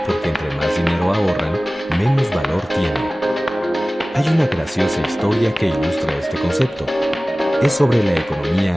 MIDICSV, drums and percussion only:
0, 0, Header, 1, 2, 480
1, 0, Start_track
1, 0, Key_signature, -4, "major"
1, 0, Tempo, 521739
1, 1284, Time_signature, 4, 2, 24, 8
1, 7992, End_track
2, 0, Start_track
2, 0, Title_t, "Drums"
2, 80, Note_on_c, 9, 46, 91
2, 82, Note_on_c, 9, 63, 69
2, 92, Note_on_c, 9, 82, 85
2, 172, Note_off_c, 9, 46, 0
2, 174, Note_off_c, 9, 63, 0
2, 184, Note_off_c, 9, 82, 0
2, 213, Note_on_c, 9, 63, 66
2, 219, Note_on_c, 9, 82, 56
2, 220, Note_on_c, 9, 42, 77
2, 305, Note_off_c, 9, 63, 0
2, 311, Note_off_c, 9, 82, 0
2, 312, Note_off_c, 9, 42, 0
2, 319, Note_on_c, 9, 42, 73
2, 326, Note_on_c, 9, 36, 110
2, 330, Note_on_c, 9, 82, 64
2, 411, Note_off_c, 9, 42, 0
2, 418, Note_off_c, 9, 36, 0
2, 422, Note_off_c, 9, 82, 0
2, 460, Note_on_c, 9, 38, 36
2, 460, Note_on_c, 9, 82, 41
2, 552, Note_off_c, 9, 38, 0
2, 552, Note_off_c, 9, 82, 0
2, 564, Note_on_c, 9, 46, 121
2, 570, Note_on_c, 9, 82, 92
2, 656, Note_off_c, 9, 46, 0
2, 662, Note_off_c, 9, 82, 0
2, 698, Note_on_c, 9, 42, 79
2, 701, Note_on_c, 9, 82, 54
2, 790, Note_off_c, 9, 42, 0
2, 793, Note_off_c, 9, 82, 0
2, 799, Note_on_c, 9, 36, 117
2, 801, Note_on_c, 9, 38, 127
2, 801, Note_on_c, 9, 42, 74
2, 805, Note_on_c, 9, 82, 62
2, 891, Note_off_c, 9, 36, 0
2, 893, Note_off_c, 9, 38, 0
2, 893, Note_off_c, 9, 42, 0
2, 897, Note_off_c, 9, 82, 0
2, 934, Note_on_c, 9, 63, 87
2, 935, Note_on_c, 9, 64, 79
2, 939, Note_on_c, 9, 82, 42
2, 1026, Note_off_c, 9, 63, 0
2, 1027, Note_off_c, 9, 64, 0
2, 1031, Note_off_c, 9, 82, 0
2, 1044, Note_on_c, 9, 46, 90
2, 1049, Note_on_c, 9, 82, 89
2, 1136, Note_off_c, 9, 46, 0
2, 1141, Note_off_c, 9, 82, 0
2, 1174, Note_on_c, 9, 42, 80
2, 1177, Note_on_c, 9, 82, 45
2, 1266, Note_off_c, 9, 42, 0
2, 1269, Note_off_c, 9, 82, 0
2, 1283, Note_on_c, 9, 36, 127
2, 1288, Note_on_c, 9, 42, 69
2, 1291, Note_on_c, 9, 82, 58
2, 1375, Note_off_c, 9, 36, 0
2, 1380, Note_off_c, 9, 42, 0
2, 1383, Note_off_c, 9, 82, 0
2, 1411, Note_on_c, 9, 63, 73
2, 1421, Note_on_c, 9, 82, 42
2, 1503, Note_off_c, 9, 63, 0
2, 1513, Note_off_c, 9, 82, 0
2, 1526, Note_on_c, 9, 46, 117
2, 1532, Note_on_c, 9, 82, 81
2, 1618, Note_off_c, 9, 46, 0
2, 1624, Note_off_c, 9, 82, 0
2, 1650, Note_on_c, 9, 42, 69
2, 1660, Note_on_c, 9, 82, 49
2, 1742, Note_off_c, 9, 42, 0
2, 1752, Note_off_c, 9, 82, 0
2, 1763, Note_on_c, 9, 36, 119
2, 1764, Note_on_c, 9, 42, 62
2, 1769, Note_on_c, 9, 38, 127
2, 1771, Note_on_c, 9, 82, 57
2, 1855, Note_off_c, 9, 36, 0
2, 1856, Note_off_c, 9, 42, 0
2, 1861, Note_off_c, 9, 38, 0
2, 1863, Note_off_c, 9, 82, 0
2, 1901, Note_on_c, 9, 82, 42
2, 1993, Note_off_c, 9, 82, 0
2, 2003, Note_on_c, 9, 63, 73
2, 2006, Note_on_c, 9, 46, 93
2, 2009, Note_on_c, 9, 82, 88
2, 2095, Note_off_c, 9, 63, 0
2, 2098, Note_off_c, 9, 46, 0
2, 2101, Note_off_c, 9, 82, 0
2, 2135, Note_on_c, 9, 42, 85
2, 2138, Note_on_c, 9, 63, 64
2, 2142, Note_on_c, 9, 82, 47
2, 2227, Note_off_c, 9, 42, 0
2, 2230, Note_off_c, 9, 63, 0
2, 2234, Note_off_c, 9, 82, 0
2, 2247, Note_on_c, 9, 82, 55
2, 2249, Note_on_c, 9, 42, 63
2, 2250, Note_on_c, 9, 36, 112
2, 2339, Note_off_c, 9, 82, 0
2, 2341, Note_off_c, 9, 42, 0
2, 2342, Note_off_c, 9, 36, 0
2, 2379, Note_on_c, 9, 82, 43
2, 2471, Note_off_c, 9, 82, 0
2, 2485, Note_on_c, 9, 46, 113
2, 2488, Note_on_c, 9, 82, 86
2, 2577, Note_off_c, 9, 46, 0
2, 2580, Note_off_c, 9, 82, 0
2, 2608, Note_on_c, 9, 38, 41
2, 2610, Note_on_c, 9, 42, 80
2, 2617, Note_on_c, 9, 82, 51
2, 2700, Note_off_c, 9, 38, 0
2, 2702, Note_off_c, 9, 42, 0
2, 2709, Note_off_c, 9, 82, 0
2, 2720, Note_on_c, 9, 38, 127
2, 2720, Note_on_c, 9, 42, 63
2, 2720, Note_on_c, 9, 82, 61
2, 2722, Note_on_c, 9, 36, 123
2, 2812, Note_off_c, 9, 38, 0
2, 2812, Note_off_c, 9, 42, 0
2, 2812, Note_off_c, 9, 82, 0
2, 2814, Note_off_c, 9, 36, 0
2, 2855, Note_on_c, 9, 64, 87
2, 2857, Note_on_c, 9, 82, 39
2, 2947, Note_off_c, 9, 64, 0
2, 2949, Note_off_c, 9, 82, 0
2, 2963, Note_on_c, 9, 46, 91
2, 2970, Note_on_c, 9, 82, 83
2, 3055, Note_off_c, 9, 46, 0
2, 3062, Note_off_c, 9, 82, 0
2, 3092, Note_on_c, 9, 42, 77
2, 3098, Note_on_c, 9, 82, 54
2, 3184, Note_off_c, 9, 42, 0
2, 3190, Note_off_c, 9, 82, 0
2, 3197, Note_on_c, 9, 42, 68
2, 3199, Note_on_c, 9, 36, 124
2, 3212, Note_on_c, 9, 82, 65
2, 3289, Note_off_c, 9, 42, 0
2, 3291, Note_off_c, 9, 36, 0
2, 3304, Note_off_c, 9, 82, 0
2, 3328, Note_on_c, 9, 63, 74
2, 3342, Note_on_c, 9, 82, 37
2, 3420, Note_off_c, 9, 63, 0
2, 3434, Note_off_c, 9, 82, 0
2, 3444, Note_on_c, 9, 82, 82
2, 3445, Note_on_c, 9, 46, 108
2, 3536, Note_off_c, 9, 82, 0
2, 3537, Note_off_c, 9, 46, 0
2, 3575, Note_on_c, 9, 42, 69
2, 3575, Note_on_c, 9, 82, 47
2, 3667, Note_off_c, 9, 42, 0
2, 3667, Note_off_c, 9, 82, 0
2, 3681, Note_on_c, 9, 42, 64
2, 3684, Note_on_c, 9, 38, 123
2, 3687, Note_on_c, 9, 36, 126
2, 3693, Note_on_c, 9, 82, 56
2, 3773, Note_off_c, 9, 42, 0
2, 3776, Note_off_c, 9, 38, 0
2, 3779, Note_off_c, 9, 36, 0
2, 3785, Note_off_c, 9, 82, 0
2, 3817, Note_on_c, 9, 82, 36
2, 3909, Note_off_c, 9, 82, 0
2, 3917, Note_on_c, 9, 63, 69
2, 3924, Note_on_c, 9, 82, 89
2, 3930, Note_on_c, 9, 46, 98
2, 4009, Note_off_c, 9, 63, 0
2, 4016, Note_off_c, 9, 82, 0
2, 4022, Note_off_c, 9, 46, 0
2, 4046, Note_on_c, 9, 42, 75
2, 4052, Note_on_c, 9, 63, 67
2, 4056, Note_on_c, 9, 82, 51
2, 4138, Note_off_c, 9, 42, 0
2, 4144, Note_off_c, 9, 63, 0
2, 4148, Note_off_c, 9, 82, 0
2, 4159, Note_on_c, 9, 36, 122
2, 4162, Note_on_c, 9, 42, 68
2, 4166, Note_on_c, 9, 82, 58
2, 4251, Note_off_c, 9, 36, 0
2, 4254, Note_off_c, 9, 42, 0
2, 4258, Note_off_c, 9, 82, 0
2, 4290, Note_on_c, 9, 38, 38
2, 4295, Note_on_c, 9, 82, 40
2, 4382, Note_off_c, 9, 38, 0
2, 4387, Note_off_c, 9, 82, 0
2, 4405, Note_on_c, 9, 46, 107
2, 4417, Note_on_c, 9, 82, 92
2, 4497, Note_off_c, 9, 46, 0
2, 4509, Note_off_c, 9, 82, 0
2, 4534, Note_on_c, 9, 42, 73
2, 4542, Note_on_c, 9, 82, 54
2, 4626, Note_off_c, 9, 42, 0
2, 4634, Note_off_c, 9, 82, 0
2, 4637, Note_on_c, 9, 38, 120
2, 4644, Note_on_c, 9, 36, 119
2, 4646, Note_on_c, 9, 42, 59
2, 4657, Note_on_c, 9, 82, 64
2, 4729, Note_off_c, 9, 38, 0
2, 4736, Note_off_c, 9, 36, 0
2, 4738, Note_off_c, 9, 42, 0
2, 4749, Note_off_c, 9, 82, 0
2, 4772, Note_on_c, 9, 63, 94
2, 4772, Note_on_c, 9, 82, 42
2, 4773, Note_on_c, 9, 64, 78
2, 4864, Note_off_c, 9, 63, 0
2, 4864, Note_off_c, 9, 82, 0
2, 4865, Note_off_c, 9, 64, 0
2, 4886, Note_on_c, 9, 46, 103
2, 4894, Note_on_c, 9, 82, 81
2, 4978, Note_off_c, 9, 46, 0
2, 4986, Note_off_c, 9, 82, 0
2, 5010, Note_on_c, 9, 42, 67
2, 5011, Note_on_c, 9, 82, 47
2, 5102, Note_off_c, 9, 42, 0
2, 5103, Note_off_c, 9, 82, 0
2, 5119, Note_on_c, 9, 36, 112
2, 5121, Note_on_c, 9, 42, 65
2, 5129, Note_on_c, 9, 82, 65
2, 5211, Note_off_c, 9, 36, 0
2, 5213, Note_off_c, 9, 42, 0
2, 5221, Note_off_c, 9, 82, 0
2, 5251, Note_on_c, 9, 82, 42
2, 5258, Note_on_c, 9, 63, 73
2, 5343, Note_off_c, 9, 82, 0
2, 5350, Note_off_c, 9, 63, 0
2, 5361, Note_on_c, 9, 46, 111
2, 5367, Note_on_c, 9, 82, 78
2, 5453, Note_off_c, 9, 46, 0
2, 5459, Note_off_c, 9, 82, 0
2, 5496, Note_on_c, 9, 42, 76
2, 5497, Note_on_c, 9, 82, 49
2, 5588, Note_off_c, 9, 42, 0
2, 5589, Note_off_c, 9, 82, 0
2, 5600, Note_on_c, 9, 36, 119
2, 5604, Note_on_c, 9, 38, 112
2, 5605, Note_on_c, 9, 42, 68
2, 5614, Note_on_c, 9, 82, 57
2, 5692, Note_off_c, 9, 36, 0
2, 5696, Note_off_c, 9, 38, 0
2, 5697, Note_off_c, 9, 42, 0
2, 5706, Note_off_c, 9, 82, 0
2, 5748, Note_on_c, 9, 82, 39
2, 5834, Note_on_c, 9, 63, 64
2, 5840, Note_off_c, 9, 82, 0
2, 5850, Note_on_c, 9, 46, 90
2, 5853, Note_on_c, 9, 82, 85
2, 5926, Note_off_c, 9, 63, 0
2, 5942, Note_off_c, 9, 46, 0
2, 5945, Note_off_c, 9, 82, 0
2, 5973, Note_on_c, 9, 63, 73
2, 5979, Note_on_c, 9, 42, 71
2, 5979, Note_on_c, 9, 82, 52
2, 6065, Note_off_c, 9, 63, 0
2, 6071, Note_off_c, 9, 42, 0
2, 6071, Note_off_c, 9, 82, 0
2, 6086, Note_on_c, 9, 36, 126
2, 6086, Note_on_c, 9, 42, 57
2, 6091, Note_on_c, 9, 82, 57
2, 6178, Note_off_c, 9, 36, 0
2, 6178, Note_off_c, 9, 42, 0
2, 6183, Note_off_c, 9, 82, 0
2, 6221, Note_on_c, 9, 82, 38
2, 6313, Note_off_c, 9, 82, 0
2, 6327, Note_on_c, 9, 46, 117
2, 6330, Note_on_c, 9, 82, 81
2, 6419, Note_off_c, 9, 46, 0
2, 6422, Note_off_c, 9, 82, 0
2, 6450, Note_on_c, 9, 38, 35
2, 6456, Note_on_c, 9, 42, 71
2, 6462, Note_on_c, 9, 82, 53
2, 6542, Note_off_c, 9, 38, 0
2, 6548, Note_off_c, 9, 42, 0
2, 6554, Note_off_c, 9, 82, 0
2, 6563, Note_on_c, 9, 36, 127
2, 6565, Note_on_c, 9, 42, 60
2, 6568, Note_on_c, 9, 38, 108
2, 6572, Note_on_c, 9, 82, 64
2, 6655, Note_off_c, 9, 36, 0
2, 6657, Note_off_c, 9, 42, 0
2, 6660, Note_off_c, 9, 38, 0
2, 6664, Note_off_c, 9, 82, 0
2, 6692, Note_on_c, 9, 64, 78
2, 6693, Note_on_c, 9, 82, 40
2, 6784, Note_off_c, 9, 64, 0
2, 6785, Note_off_c, 9, 82, 0
2, 6795, Note_on_c, 9, 46, 98
2, 6813, Note_on_c, 9, 82, 82
2, 6887, Note_off_c, 9, 46, 0
2, 6905, Note_off_c, 9, 82, 0
2, 6925, Note_on_c, 9, 42, 74
2, 6935, Note_on_c, 9, 82, 54
2, 7017, Note_off_c, 9, 42, 0
2, 7027, Note_off_c, 9, 82, 0
2, 7039, Note_on_c, 9, 36, 110
2, 7040, Note_on_c, 9, 42, 65
2, 7054, Note_on_c, 9, 82, 58
2, 7131, Note_off_c, 9, 36, 0
2, 7132, Note_off_c, 9, 42, 0
2, 7146, Note_off_c, 9, 82, 0
2, 7171, Note_on_c, 9, 63, 65
2, 7173, Note_on_c, 9, 82, 44
2, 7263, Note_off_c, 9, 63, 0
2, 7265, Note_off_c, 9, 82, 0
2, 7284, Note_on_c, 9, 46, 101
2, 7284, Note_on_c, 9, 82, 93
2, 7376, Note_off_c, 9, 46, 0
2, 7376, Note_off_c, 9, 82, 0
2, 7414, Note_on_c, 9, 42, 73
2, 7420, Note_on_c, 9, 82, 49
2, 7506, Note_off_c, 9, 42, 0
2, 7512, Note_off_c, 9, 82, 0
2, 7516, Note_on_c, 9, 36, 115
2, 7520, Note_on_c, 9, 42, 63
2, 7523, Note_on_c, 9, 38, 105
2, 7531, Note_on_c, 9, 82, 56
2, 7608, Note_off_c, 9, 36, 0
2, 7612, Note_off_c, 9, 42, 0
2, 7615, Note_off_c, 9, 38, 0
2, 7623, Note_off_c, 9, 82, 0
2, 7658, Note_on_c, 9, 82, 43
2, 7750, Note_off_c, 9, 82, 0
2, 7759, Note_on_c, 9, 46, 91
2, 7762, Note_on_c, 9, 63, 66
2, 7770, Note_on_c, 9, 82, 88
2, 7851, Note_off_c, 9, 46, 0
2, 7854, Note_off_c, 9, 63, 0
2, 7862, Note_off_c, 9, 82, 0
2, 7886, Note_on_c, 9, 63, 67
2, 7891, Note_on_c, 9, 82, 50
2, 7893, Note_on_c, 9, 42, 82
2, 7978, Note_off_c, 9, 63, 0
2, 7983, Note_off_c, 9, 82, 0
2, 7985, Note_off_c, 9, 42, 0
2, 7992, End_track
0, 0, End_of_file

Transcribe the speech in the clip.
porque entre más dinero ahorran, menos valor tiene. Hay una graciosa historia que ilustra este concepto. Es sobre la economía